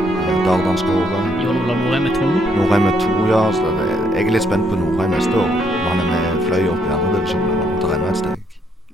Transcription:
Already playing: F#3 G#3 E4 F#4
0.03 E4 G#4
0.15 F#4
0.27 F#3 F#4
0.39 G#3
0.52 G#3 E4
0.64 E4
0.76 E4
0.88 G#3
1.00 E4
1.12 G#4
1.24 B3 E4
1.37 E4
1.49 F#3 C#4
1.61 A3
1.73 A3
1.85 E4
1.97 E4
2.10 F#4
2.21 F#3 E4
2.34 A3
2.45 A3 F#4
2.57 E4
2.69 E4
2.81 F#4
2.93 F#3
3.05 A3
3.17 A3
3.29 E4
3.41 E4
3.54 F#4
3.66 F#3
3.78 A3
3.90 A3
4.03 E4
4.14 E4
4.27 F#4
4.39 F#3
4.51 A3
4.63 A3
4.76 E4
4.88 E4
5.00 F#4
5.12 F#3 B3
5.24 A3
5.36 A3
5.48 F#4
5.60 C#4 F#4
5.72 A4
5.85 F#3
5.96 A3
6.08 A3 B3
6.21 F#4
6.33 A3 F#4
6.45 A4
6.57 F#3
6.69 A3
6.81 A3
6.93 F#4
7.05 F#4
7.17 A4
7.29 F#3
7.41 A3
7.53 A3
7.65 F#4
7.77 F#4
7.89 A4
8.01 F#3
8.13 A3
8.25 A3

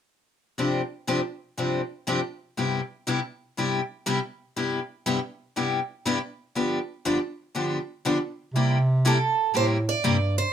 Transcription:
0.58 G2 C3 F3 C4 D4 G4
1.07 G2 C3 F3 C4 D4 G4
1.57 G2 C3 F3 C4 D4 G4
2.07 G2 C3 F3 C4 D4 G4
2.57 G2 C3 G3 B3 E4 G4
3.07 G2 C3 G3 B3 E4 G4
3.57 G2 C3 G3 B3 E4 G4
4.06 G2 C3 G3 B3 E4 G4
4.56 G2 C3 G3 B3 E4 G4
5.06 G2 C3 G3 B3 E4 G4
5.56 G2 C3 G3 B3 E4 G4
6.05 G2 C3 G3 B3 E4 G4
6.55 G2 D3 F3 B3 D4 G4
7.05 G2 D3 F3 B3 D4 G4
7.55 G2 D3 F3 B3 D4 G4
8.05 G2 D3 F3 B3 D4 G4
8.54 C3 G3 A#3 E4 G4
9.05 C3 G3 A#3 E4 G4 A4
9.54 A2 C3 G3 A#3 E4 G4 C5
9.89 D5
10.02 G2 C3 G3 A#3 E4 G4
10.38 C5

